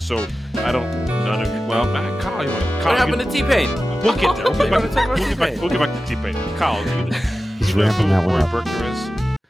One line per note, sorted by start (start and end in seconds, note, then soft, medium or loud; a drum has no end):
0.00 0.27 E2 medium
0.15 0.24 E4 medium
0.15 0.24 F#4 medium
0.15 0.24 A#4 medium
0.15 0.24 C#5 medium
0.15 ride soft
0.28 0.66 C#2 medium
0.28 ride medium
0.53 1.04 A#3 medium
0.53 0.63 E4 medium
0.53 1.04 E4 medium
0.53 0.63 F#4 medium
0.53 1.04 F#4 medium
0.53 0.63 A#4 medium
0.53 0.63 C#5 medium
0.53 1.04 C#5 loud
0.53 snare medium
0.53 ride medium
0.67 1.05 E2 medium
0.67 hi-hat pedal medium
0.92 1.05 F#3 medium
0.92 1.05 B3 soft
0.92 1.05 E4 medium
0.92 1.06 A4 medium
0.92 ride soft
1.05 1.43 B2 medium
1.05 1.32 B3 medium
1.05 1.32 F#4 medium
1.05 1.31 A4 medium
1.05 1.32 D5 loud
1.05 ride medium
1.19 snare soft
1.32 1.68 D4 medium
1.32 1.68 A4 medium
1.32 1.68 B4 medium
1.32 1.68 E5 loud
1.32 snare soft
1.44 1.82 A2 medium
1.44 hi-hat pedal medium
1.44 ride medium
1.70 2.20 B3 medium
1.70 2.20 F#4 medium
1.70 2.20 A4 medium
1.70 2.20 D5 medium
1.70 ride soft
1.83 2.21 G2 medium
1.83 2.42 F#3 medium
1.83 2.42 B3 soft
1.83 2.42 E4 soft
1.83 2.42 A4 medium
1.83 ride medium
2.21 2.59 F#2 medium
2.21 2.62 B3 medium
2.21 2.62 F#4 medium
2.21 2.62 A4 medium
2.21 2.62 C#5 loud
2.21 hi-hat pedal medium
2.21 ride medium
2.46 2.59 F#3 medium
2.46 2.59 B3 medium
2.46 2.96 E4 medium
2.46 2.59 E4 medium
2.46 2.96 F#4 medium
2.46 2.96 G#4 medium
2.46 2.60 G#4 medium
2.46 2.96 D5 loud
2.46 ride soft
2.60 2.98 E2 medium
2.60 3.24 G#3 medium
2.60 3.25 D4 loud
2.60 3.24 F#4 loud
2.60 3.24 B4 loud
2.60 ride medium
2.98 3.22 D2 medium
2.98 hi-hat pedal medium
2.98 ride medium
3.24 3.37 F#3 medium
3.24 3.38 G#3 medium
3.24 3.37 B3 medium
3.24 3.38 D4 medium
3.24 3.37 E4 medium
3.24 3.38 F#4 medium
3.24 3.37 G#4 medium
3.24 3.38 B4 medium
3.24 muted upright bass stroke soft
3.24 ride soft
3.38 3.76 C#2 medium
3.38 3.74 B3 medium
3.38 3.75 F#4 medium
3.38 3.75 G#4 medium
3.38 3.75 D5 loud
3.38 ride medium
3.62 3.75 F#3 medium
3.62 3.75 B3 medium
3.62 3.72 E4 medium
3.62 3.75 E4 medium
3.62 3.72 F#4 medium
3.62 3.72 G#4 medium
3.62 3.76 G#4 medium
3.62 3.72 D5 loud
3.76 4.00 B1 medium
3.76 4.13 G#3 medium
3.76 4.13 D4 medium
3.76 4.13 F#4 medium
3.76 4.13 B4 medium
3.76 hi-hat pedal medium
3.76 ride medium
4.01 4.10 G4 medium
4.01 4.10 A4 medium
4.01 4.11 B4 medium
4.01 4.10 C#5 medium
4.01 muted upright bass stroke soft
4.01 ride soft
4.15 4.38 A1 medium
4.15 4.38 B3 medium
4.15 4.79 B3 loud
4.15 4.38 E4 medium
4.15 4.78 E4 medium
4.15 4.79 G4 loud
4.15 4.38 A4 medium
4.15 4.79 C#5 loud
4.15 4.38 C#5 medium
4.15 ride medium
4.40 muted upright bass stroke soft
4.53 4.91 E1 medium
4.53 hi-hat pedal medium
4.53 ride medium
4.78 5.28 G3 medium
4.78 5.28 C#4 medium
4.78 5.28 E4 medium
4.78 5.28 A4 medium
4.78 snare medium
4.78 ride medium
4.92 5.29 G1 medium
5.17 snare medium
5.30 5.68 A1 medium
5.30 hi-hat pedal medium
5.30 ride medium
5.56 6.00 A3 medium
5.56 6.00 D4 medium
5.56 6.00 F#4 medium
5.56 6.00 B4 medium
5.56 snare soft
5.56 ride soft
5.69 6.07 B1 medium
5.69 5.92 B3 medium
5.69 5.92 E4 medium
5.69 6.28 F#4 medium
5.69 6.28 A4 medium
5.69 5.92 A4 medium
5.69 6.28 B4 medium
5.69 5.93 C#5 medium
5.69 6.28 D5 medium
5.69 ride medium
5.94 snare soft
6.07 6.45 D2 medium
6.07 hi-hat pedal medium
6.07 ride medium
6.32 6.69 E3 medium
6.32 6.69 B3 medium
6.32 6.69 D4 medium
6.32 6.83 E4 medium
6.32 6.69 A4 medium
6.32 6.83 B4 medium
6.32 6.83 C#5 medium
6.32 6.83 G#5 medium
6.32 ride soft
6.46 6.84 E2 medium
6.46 snare soft
6.60 snare medium
6.72 7.11 E3 medium
6.72 7.11 B3 medium
6.72 7.11 D4 medium
6.72 7.11 G#4 medium
6.72 snare medium
6.85 7.23 B2 medium
6.85 7.08 G#3 soft
6.85 7.08 C#4 soft
6.85 7.02 E4 medium
6.85 7.08 F#4 soft
6.85 7.02 G#4 medium
6.85 7.02 B4 medium
6.85 7.09 B4 medium
6.85 7.02 D5 medium
6.85 snare medium
6.85 hi-hat pedal medium
6.98 floor tom medium
7.11 snare medium
7.24 7.61 A2 medium
7.24 kick medium
7.24 crash medium
7.62 8.00 G2 medium
7.62 8.21 A3 medium
7.62 8.21 C#4 medium
7.62 8.21 G4 medium
7.62 8.21 B4 loud
7.62 hi-hat pedal medium
7.62 ride medium
7.88 8.06 F#4 medium
7.88 ride soft
8.02 8.39 F#2 medium
8.02 8.27 G4 medium
8.02 ride medium
8.28 8.44 F#4 medium
8.40 8.77 E2 medium
8.40 8.65 F4 medium
8.40 hi-hat pedal medium
8.40 ride medium
8.65 9.15 F#3 medium
8.65 9.15 B3 medium
8.65 9.15 E4 medium
8.65 8.83 G4 loud
8.65 9.16 A4 medium
8.65 snare medium
8.65 ride medium
8.78 9.16 D2 medium
8.78 9.06 F#4 medium
8.78 ride medium
9.05 9.21 G4 medium
9.17 9.37 C2 medium
9.17 9.37 A4 medium
9.17 hi-hat pedal medium
9.17 ride medium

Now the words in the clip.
So I don't. None of you. Well, Matt, Kyle, you might. Kyle, what happened you, to T Pain? we'll get there. We'll get back. wanna To, talk about we'll, get back T-Pain? we'll get back to T Pain. Kyle, do you? do He's you know who that one Laurie up. Berkner is